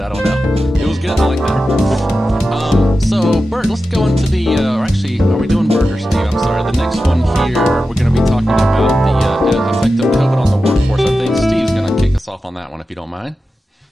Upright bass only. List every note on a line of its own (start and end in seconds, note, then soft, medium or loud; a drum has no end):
0.00 0.22 A#1 medium
0.25 0.63 C2 medium
0.66 0.74 D2 medium
0.75 0.85 E2 medium
0.86 1.15 F2 medium
1.16 1.47 D2 medium
1.47 1.78 C2 medium
1.78 2.09 G1 medium
2.10 2.40 A1 medium
2.41 2.71 A#1 medium
2.71 3.01 G1 medium
3.02 3.32 A1 medium
3.33 3.63 D2 medium
3.64 3.94 F2 medium
3.95 4.25 C2 medium
4.26 4.56 D2 medium
4.56 4.87 A2 medium
4.89 5.18 G2 medium
5.19 5.37 F#2 medium
5.39 muted upright bass stroke soft
5.50 5.80 A2 medium
5.81 6.11 G2 medium
6.11 6.22 F2 medium
6.22 6.31 D2 medium
6.32 6.41 A#1 medium
6.42 6.72 A#1 medium
6.73 6.92 D2 medium
6.94 muted upright bass stroke soft
7.04 7.35 E2 medium
7.35 7.65 B1 medium
7.66 7.95 E1 medium
7.96 8.26 F1 medium
8.26 8.57 A1 medium
8.58 8.89 G1 medium
8.89 9.20 C2 medium
9.20 9.39 E2 medium
9.40 muted upright bass stroke soft
9.51 9.81 G2 medium
9.82 10.12 A#2 medium
10.13 10.43 C3 medium
10.44 10.74 G2 medium
10.76 11.05 C2 medium
11.06 11.36 B1 medium
11.37 11.56 A1 medium
11.57 muted upright bass stroke soft
11.68 11.97 G1 medium
11.98 12.18 F#1 medium